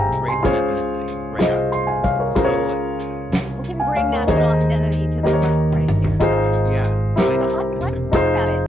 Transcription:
Already playing: G1 G#2 G4 G#4 C5 D#5 E5 F5 G5 G#5 A#5
0.12 C2, closed hi-hat
0.28 G#5 C6
0.43 C#2 C#3 F4 G#4 C5 C#5, kick, closed hi-hat
0.77 closed hi-hat
1.08 closed hi-hat
1.39 C2 F4 G#4 C5 D#5, snare, closed hi-hat
1.72 C6, closed hi-hat
1.87 F5 G#5
2.04 C2 C#5 F5, kick, closed hi-hat
2.20 A#4 C#5
2.35 C#2 C#3 F4 G#4 A#4 C5, kick, closed hi-hat
2.45 C#5
2.69 closed hi-hat
3.00 closed hi-hat
3.32 C2, snare, closed hi-hat
3.64 closed hi-hat
3.80 F5 G#5
3.96 D2 C#5 F5, closed hi-hat
4.13 A#4 C#5
4.27 D#2 D#3 D#4 G#4 C5 C#5, kick, closed hi-hat
4.37 D#5
4.61 closed hi-hat
4.92 closed hi-hat
5.23 D#2 D#3 D#4 G4 A#4 C5, snare
5.33 C#5
5.41 snare
5.72 mid tom
5.88 G1, mid tom
6.04 floor tom
6.20 G#1 G#2 D#4 F4 G#4 C5, kick, closed hi-hat
6.53 closed hi-hat
6.84 closed hi-hat
7.16 C2 C3 E4 G4 A#4, snare, closed hi-hat
7.20 C5
7.50 closed hi-hat
7.80 E1, closed hi-hat
8.12 F1 D#4 F4 G#4 C5, kick, closed hi-hat
8.46 closed hi-hat

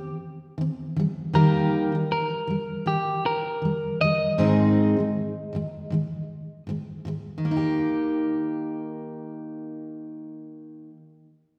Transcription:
Already playing: D#3 C4 G4
0.58 D#3 C4
0.96 D#3 G3
1.33 D#3 G3 A#3 D#4 G4 A#4
1.92 D#3 G3
2.12 A#4
2.47 D#3 G3
2.86 D#3 G3 G4
3.26 A#4
3.62 D#3 G3
4.01 D#3 G3 D#5
4.38 G#2 D#3 G#3 C4 D#4 G#4
4.97 G#2 D#3 G#3
5.53 G#2 D#3 G#3
5.90 G#2 D#3 G#3
6.67 G#2 D#3 G#3
7.05 G#2 D#3 G#3
7.38 D#3
7.45 A#3
7.51 D#4
7.57 G4

